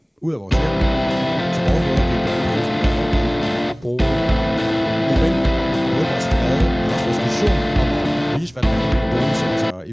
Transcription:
0.52 C3 E3 G3 C4 E4, kick, open hi-hat
0.81 E3 G3 C4 E4, kick
0.95 G3 C4 E4
1.07 C3 E3 G3 C4 E4, open hi-hat
1.23 G3 C4 E4
1.37 F2 C3 F3 A3 C4 F4
1.68 kick, open hi-hat
1.82 F3 A3 C4 F4
1.97 F3 A3 C4 F4, kick
2.25 F2 C3 F3 A3 C4 F4, open hi-hat
2.39 F3 A3 C4 F4
2.54 D3 A3 D4 F4
2.69 A3 D4 F4
2.83 D3 A3 D4 F4, kick, open hi-hat
3.12 D3 A3 D4 F4, kick
3.25 A3 D4 F4
3.41 D3 A3 D4 F4, open hi-hat
3.56 A3 D4 F4
3.70 muted overdriven electric guitar stroke
3.99 A2 E3 A3 C4 E4, kick, open hi-hat
4.15 A3 C4 E4
4.28 E3 A3 C4 E4, kick
4.57 A2 E3 A3 C4 E4, open hi-hat
4.71 A3 C4 E4
4.86 E3 A3 C4 E4
5.00 A3 C4 E4
5.15 C3 E3 G3 C4 E4, kick, open hi-hat
5.43 E3 G3 C4 E4, kick
5.58 G3 C4 E4
5.72 C3 E3 G3 C4 E4, open hi-hat
5.87 G3 C4 E4
6.01 F2 C3 F3 A3 C4 F4
6.31 kick, open hi-hat
6.45 F3 A3 C4 F4
6.60 F3 A3 C4 F4, kick
6.89 F2 C3 F3 A3 C4 F4, open hi-hat
7.03 F3 A3 C4 F4
7.17 D3 A3 D4 F4
7.33 A3 D4 F4
7.46 D3 A3 D4 F4, kick, open hi-hat
7.76 D3 A3 D4 F4, kick
7.90 A3 D4 F4
8.04 D3 A3 D4 F4, open hi-hat
8.20 A3 D4 F4
8.35 muted overdriven electric guitar stroke
8.63 A2 E3 A3 C4 E4, kick, open hi-hat
8.78 A3 C4 E4
8.92 E3 A3 C4 E4, kick
9.20 A2 E3 A3 C4 E4, open hi-hat
9.35 A3 C4 E4
9.49 E3 A3 C4 E4
9.63 A3 C4 E4

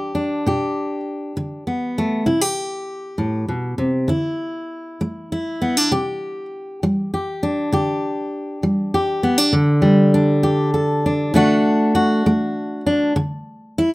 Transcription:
Already playing: D4 G4
0.15 D4
0.46 B2 G4
1.37 D3
1.67 B3
1.98 A3
2.26 C3 E4
2.41 G4
3.18 A2
3.48 B2
3.78 C3
4.08 D3 E4
5.01 A3
5.32 E4
5.62 B3
5.77 D4
5.91 C3 G4
6.83 G3
7.14 G4
7.43 D4
7.72 D3 G4
8.63 G3
8.94 G4
9.23 B3
9.38 D4
9.53 D3
9.82 G3
10.14 D4
10.43 G4
10.74 A4
11.06 D4
11.34 D3 A3 D4 F#4
11.95 F#4
12.26 A3
12.86 D4
13.16 D3
13.78 E4

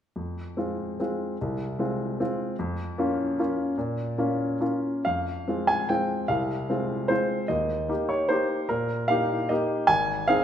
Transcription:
0.16 F2
0.57 G#3 C4 F4
1.00 G#3 C4 F4
1.41 C2
1.79 G#3 C4 F4
2.20 G#3 C4 F4
2.59 F2
2.98 A#3 C#4 F4
3.39 A#3 C#4 F4
3.78 A#2
4.18 A#3 C#4 F4
4.60 A#3 C#4 F4
5.05 F2 F5
5.48 G#3 C4 F4
5.67 G#5
5.89 G#3 C4 F4 G5
6.28 C2 F5
6.70 G#3 C4 F4
7.08 G#3 C4 F4 C5
7.48 D#2 D#5
7.89 A#3 D#4 G4
8.09 C#5
8.29 A#3 D#4 G4 C5
8.69 A#2 A#4
9.08 A#3 D#4 G4 F5
9.49 A#3 D#4 G4 D#5
9.87 G#1 G#5
10.28 C4 D#4 G#4 F5

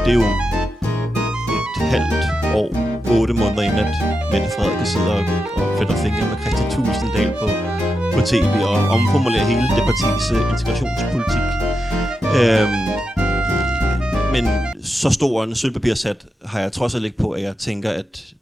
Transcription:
Already playing: F1
0.09 G5
0.19 F3 C4 D#4 A4 B5
0.39 G#5
0.51 F3 C4 D#4 A4 A5
0.82 A#1 E3 G#3 C#4 G#4 A#4
1.15 E3 G#3 C#4 G#4 A#4 D#6
1.34 C6
1.47 E3 G#3 C#4 G#4 A#4 C#6
1.66 B5
1.77 D#2 D#3 A#3 C#4 G4 A#4 A#5
1.98 G#5
2.10 D#3 A#3 C#4 G4 A#4 G5
2.29 E5
2.42 D#3 A#3 C#4 G4 A#4 D#5
2.72 C2 C3 G3 A#3 D#4 G4
3.06 C3 G3 A#3 D#4 G4
3.37 C3 G3 A#3 D#4 G4 D#5
3.56 F5
3.67 D#2 D#3 G3 A#3 D4 G4 G5
3.87 G#5
4.00 D#3 G3 A#3 D4 G4 G5
4.11 F5
4.21 D5
4.32 D#3 G3 A#3 D4 G4 C5
4.51 G4
4.62 F2 F3 C4 D#4 G#4
4.74 G4
4.84 G#4
4.95 F3 C4 D#4 G#4 A#4
5.14 G#4
5.27 F3 C4 D#4 G4 G#4
5.45 A#4
5.57 G2 D3 F3 B3 D4 G4 B4
5.77 D4
5.89 D#2 D3 F3 B3 D4 F4 G4
6.08 G#4
6.20 D2 D3 F3 B3 D4 G4
6.40 G#4
6.51 C2 C3 G3 A#3 D#4 G4 A#4
6.71 D4
6.85 C3 G3 A#3 D#4 G4
7.02 A#4
7.16 C3 G3 A#3 D#4 G4 C5
7.34 D5
7.47 F2 F3 C4 D#4 G#4 D#5
7.66 G4
7.79 F3 C4 D#4 G#4
7.98 B4
8.11 F3 C4 D#4 G#4 C5
8.30 C#5
8.41 G2 D3 G3 B3 D4 G4 D5
8.53 G5
8.62 B5
8.73 D3 G3 B3 D4 G4 D6
8.93 C6
9.05 D3 G3 B3 D4 G4 B5
9.24 G#5
9.36 C2 C3 G3 C4 D#4 G4 D5 G5
9.55 G#5
9.69 G1 C3 G3 C4 D#4 G4 D5 A#5
9.87 C6
10.00 G#1 C3 G3 C4 D#4 G4 D5 D6
10.20 D#5
10.32 A#1 D3 F3 G#3 A#3 D4 F4 G#4 A#4 D5
10.51 F5
10.65 D3 F3 G#3 A#3 D4 F4 G#4 A#4 G5
10.84 F5
10.96 D3 F3 G#3 A#3 D4 F4 G#4 A#4
11.07 D#5
11.18 D5
11.27 F1 F3 A3 C4 D#4 A4 F5
11.60 F3 A3 C4 D#4 A4
11.90 F3 A3 C4 D#4 A4
12.10 D#5
12.22 G#1 G#3 C4 D#4 A#4 D5
12.43 F5
12.54 G#3 C4 D#4 A#4 G5
12.73 G#5
12.86 G#3 C4 D#4 A#4
12.97 A#5
13.07 G5
13.17 G1 D3 F3 B3 D4 G4 F5
13.49 C2 D3 F3 B3 D4 G4
13.80 B1 D3 F3 B3 D4 G4
14.01 D#5
14.12 G#1 D#3 G3 C4 D#4 G#4 D5
14.32 F5
14.45 C2 D#3 G3 C4 D#4 G#4 G5
14.64 F5

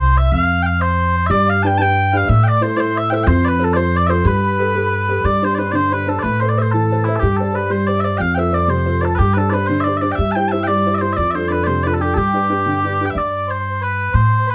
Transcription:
Already playing: C2 C5
0.17 E5
0.32 F2 F5
0.62 F5 G5
0.81 C5
1.27 G2 G3 D5 E5
1.31 D5
1.49 F5
1.63 D4 G4 B4 G5 A5
1.67 G5
1.78 D4 G4 B4 G5 A5
1.82 G5
2.13 D4 G4 B4 F5
2.17 F5
2.27 A2 A3 E5
2.43 D5 G5
2.48 D5
2.61 E4 A4 C5
2.76 E4 A4 C5 D5
2.80 C5
2.96 E5
3.10 E4 A4 C5 E5 G5
3.23 F2 F3 C5 G5
3.29 C5
3.45 B4 D5
3.59 F4 A4 C5
3.64 A4
3.73 F4 A4 C5 D5
3.78 C5
3.96 D5
4.07 F4 A4 C5 E5
4.11 C5
4.24 G2 G3 B4
4.59 G4 A4 B4
4.74 G4 A4 B4
5.08 G4 A4 B4
5.24 G2 G3 D5
5.42 D4 G4 C5
5.55 D4 B4 D5
5.59 G4 C5
5.71 D3 C5 D5
5.75 C5
5.90 D4 G4 B4 C5
6.07 D4 G4 A4 C5
6.19 B4 D5
6.23 A2 A3 B4
6.40 A4 B4 C5
6.49 D5
6.57 A4 B4 C5 E5
6.62 C5
6.71 E3 A4
6.91 A4 B4 C5
7.05 E4 A4 B4 C5
7.16 G4 A4
7.22 G2 G3 G4
7.37 G4 A4 C5 D5
7.41 A4
7.53 G4 B4 C5 D5
7.69 G3 C5
7.87 G4 C5 D5
7.99 D5 E5
8.04 G4 C5 D5
8.17 F2 F3 F5 G5
8.21 F5
8.35 F4 A4 C5 E5 G5
8.39 E5
8.51 F4 A4 C5 D5
8.68 C3 C5
8.86 F4 A4 C5
9.01 F4 A4 C5 D5
9.15 G2 G4 B4
9.19 G3
9.34 D4 G4 A4 B4 C5
9.38 A4
9.50 D4 G4 B4 C5 D5
9.66 D3 C5
9.81 D5 E5
9.86 D4 G4 C5
9.97 E5
10.01 D4 G4 C5 D5
10.12 E5 G5
10.18 G2 G3 E5
10.32 E4 A5
10.36 G4 C5 G5
10.48 G4 E5 A5
10.53 E4 C5 E5
10.63 D5 G5
10.68 G3 D5
10.86 E4 G4 C5
10.95 D5 E5
11.01 E4 G4 C5
11.13 D5 E5
11.17 F2 F3 D5
11.31 C5 E5
11.35 D4 F4 A4 C5
11.48 D4 F4 A4 B4 D5
11.64 C3 C5 D5
11.84 D4 F4 A4 B4 D5
11.92 A4
12.00 D4 F4 G4 A4
12.14 G2 G3 G4 A4
12.33 D4 G4 B4
12.50 D4 G4 B4
12.66 D3
12.84 D4 G4 B4
13.01 D4 G4 B4
13.06 G5
13.10 E5
13.15 G2 D5
13.31 D5
13.48 C5
13.59 C5
13.70 C5
13.81 B4
14.13 A2 C5
14.39 C5
14.46 B4

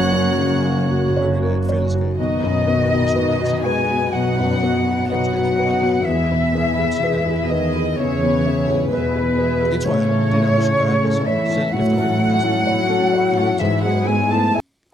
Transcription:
Already playing: F#1 F#2 C#3 F#3 A#3 C#4 F#4 A#4 C#5 F#5 F#6
0.12 F#2
0.38 C#3
0.65 A#3
0.91 F#4
1.17 C#5
1.42 A#4
1.69 C#5
1.95 F#4
2.17 B1 B2 D#3 D#4 F#4 D#5
2.42 F#2 B3 D#4 B4
2.67 B3 D#4 F#4 D#5
2.90 B3 D#4 F#4 B4
3.15 B2 D#4 F#4 B4 D#5
3.39 B3 D#4 F#4 B4
3.62 G#3 D#4 F#4 B4 D#5 G#5
3.86 B3 D#4 B4
3.90 F#4
4.10 B2 F#3 D#4 F#4 D#5 F#5
4.14 B1
4.34 B3 D#4 B4
4.40 F#2
4.60 B3 D#4 F#4 D#5
4.83 B3 D#4 F#4 B4
5.08 B2 F#3 D#4 F#4 B4 D#5 F#5
5.31 B3 D#4 B4
5.36 F#4
5.54 D#4 F#4 D#5
5.59 B4
5.80 B3 D#4 F#4 B4
6.04 E2 E3 G#3 G#4 E5
6.30 B2 B3 E4 B4
6.52 G#3 B3 G#4 E5
6.75 B4
6.79 B3 E4 G#4
7.00 E2 G#3 G#4 B4 E5
7.25 B3 E4 G#4 B4
7.48 D#3 B4 D#5 E5
7.52 G#3 G#4
7.73 B3 E4 G#4 B4
7.96 E2 C#3 G#3 C#5 E5
8.00 G#4
8.22 B2 B3 E4 B4
8.46 G#3 B3 G#4 E5
8.68 B3 E4 G#4 B4
8.90 E2 B2 G#3 G#4 B4 E5
9.16 B3 E4 G#4 B4
9.38 G#3 G#4 B4 E5
9.62 B3 E4 G#4 B4
9.84 A2 C#3 A3 E4 C#5
9.88 C#5
10.08 E3 C#4 A4
10.33 A3 E4 C#5
10.55 C#4 E4 A4
10.79 A2 A3 E4 C#5
11.02 C#4 A4
11.26 E3 A3 E4 C#5 E5
11.50 C#4 E4 A4
11.71 A2 F#3 A3 E4 C#5 F#5
11.95 E3 C#4 A4
12.19 A3 E4 C#5
12.41 C#4 E4 A4
12.65 A2 A3 E4 C#5
12.87 C#4 A4
13.11 A3 E4 C#5
13.35 C#4 E4 A4
13.59 G#2 E3 G#3 E4 G#4 E5
13.83 F#3 G#3 B3 G#4 B4 F#5
14.05 G#3 B3 E4 G#4 G#5
14.30 A3 B3 E4 G#4 B4 A5
14.53 G#2 G#3 E4 G#4 E5 G#5

